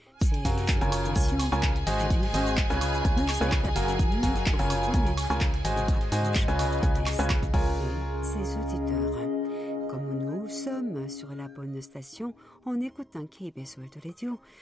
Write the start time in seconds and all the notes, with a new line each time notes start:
0.21 G#4 G#5, kick, closed hi-hat, shaker
0.34 closed hi-hat
0.45 F#2 F#3 F#4 A#4 C#5 F5 G#5, kick, closed hi-hat, open hi-hat, shaker
0.54 G#5, snare, closed hi-hat, shaker
0.68 kick, snare, clap, closed hi-hat, shaker
0.81 F#1 C#3 F4 A#4 C#5 G#5, closed hi-hat, shaker
0.92 C#4, closed hi-hat, open hi-hat, high woodblock, shaker
1.05 G#4, shaker
1.16 C#2 C#3 F4 A#4 C#5 G#5, kick, closed hi-hat, shaker
1.28 closed hi-hat, shaker
1.39 open hi-hat, high woodblock, shaker
1.46 D#5
1.52 C#2 C#3 F4 A#4 C#5 G#5, snare, high woodblock, shaker
1.63 kick, snare, clap, closed hi-hat, shaker
1.76 snare, closed hi-hat
1.87 G#1 G#3 F#4 C5 D#5 G#5, closed hi-hat, open hi-hat, shaker
1.99 closed hi-hat, shaker
2.10 kick, closed hi-hat, shaker
2.23 snare, closed hi-hat
2.34 G#1 G#3 F#4 C5 D#5 G#5, closed hi-hat, open hi-hat, shaker
2.43 A#5, closed hi-hat, shaker
2.57 kick, snare, clap, closed hi-hat, shaker
2.70 C#2 C#3 F4 B4 C#5 G#5, snare, closed hi-hat, shaker
2.81 C#4, snare, closed hi-hat, open hi-hat, high woodblock, shaker
2.94 shaker
3.05 C#2 C#3 F4 B4 C#5 G#5, kick, closed hi-hat, shaker
3.18 closed hi-hat, shaker
3.28 clap, closed hi-hat, open hi-hat, high woodblock, shaker
3.41 C#2 C#3 F4 B4 C#5 G#5, shaker
3.52 kick, snare, clap, closed hi-hat, high woodblock, shaker
3.65 kick, closed hi-hat
3.76 F#1 F#3 F#4 A#4 F5 G#5, snare, closed hi-hat, open hi-hat, shaker
3.88 snare, closed hi-hat, shaker
3.99 kick, closed hi-hat, shaker
4.12 closed hi-hat
4.23 F#1 F#3 F#4 A#4 C#5 F5 G#5, kick, closed hi-hat, open hi-hat, shaker
4.32 G#5, snare, closed hi-hat, shaker
4.46 kick, snare, clap, closed hi-hat, shaker
4.59 F#1 C#3 F4 A#4 C#5 G#5, closed hi-hat, shaker
4.70 C#4, closed hi-hat, open hi-hat, high woodblock, shaker
4.83 shaker
4.94 C#2 C#3 F4 A#4 C#5 G#5, kick, closed hi-hat, shaker
5.06 closed hi-hat, shaker
5.17 open hi-hat, high woodblock, shaker
5.21 G#4 D#5
5.30 C#2 C#3 F4 A#4 C#5 G#5, snare, high woodblock, shaker
5.41 kick, snare, clap, closed hi-hat, shaker
5.54 snare, closed hi-hat
5.65 G#1 G#3 F#4 C5 D#5 G#5, closed hi-hat, open hi-hat, shaker
5.77 closed hi-hat, shaker
5.88 kick, closed hi-hat, shaker
6.01 snare, closed hi-hat
6.12 G#2 G#3 F#4 C5 D#5 G#5, closed hi-hat, open hi-hat, shaker
6.21 A#5, closed hi-hat
6.25 shaker
6.35 kick, snare, clap, closed hi-hat, shaker
6.48 C#2 C#3 F4 B4 C#5 G#5, snare, closed hi-hat, shaker
6.59 C#4, snare, closed hi-hat, open hi-hat, high woodblock, shaker
6.72 shaker
6.83 C#2 C#3 F4 B4 C#5 G#5, kick, closed hi-hat, shaker
6.95 closed hi-hat, shaker
7.06 clap, closed hi-hat, open hi-hat, high woodblock, shaker
7.19 C#2 C#3 F4 B4 C#5 G#5, shaker
7.30 kick, snare, clap, closed hi-hat, open hi-hat, high woodblock, shaker
7.43 kick, closed hi-hat, shaker
7.54 C#2 C#4 F4 A#4 C#5 G#5, kick, crash
7.61 G#4
7.92 D#5